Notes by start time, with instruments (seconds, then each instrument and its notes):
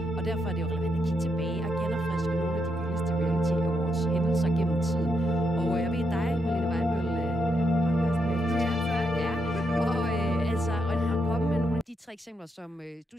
Already playing: synth drone E2 E3, analog synth pad E3 A#3, synth texture A4
0.40 analog synth pad C5
1.68 analog synth pad F5
7.12 analog synth pad D5